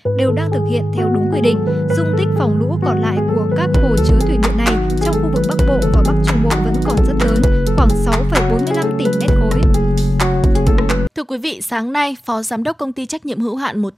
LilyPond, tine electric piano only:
\new Staff \with { instrumentName = "Tine electric piano" } { \clef bass \time 4/4 \key gis \phrygian \tempo 4 = 130 gis,8 dis4. b8 gis8 fis8 dis8 | gis,8 dis4. b8 gis8 fis8 dis8 | dis8 fis4. dis'8 b8 gis8 fis8 | dis8 fis4. dis'8 b8 gis8 fis8 |
cis8 fis4. cis''8 cis'8 a8 fis8 | cis8 fis4. cis''8 cis'8 a8 fis8 | }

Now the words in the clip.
đều đang thực hiện theo đúng quy định. Dung tích phòng lũ còn lại của các hồ chứa thủy điện này trong khu vực Bắc Bộ và Bắc Trung Bộ vẫn còn rất lớn, khoảng 6,45 tỷ mét khối. Thưa quý vị, sáng nay, Phó Giám đốc Công ty Trách nhiệm hữu hạn một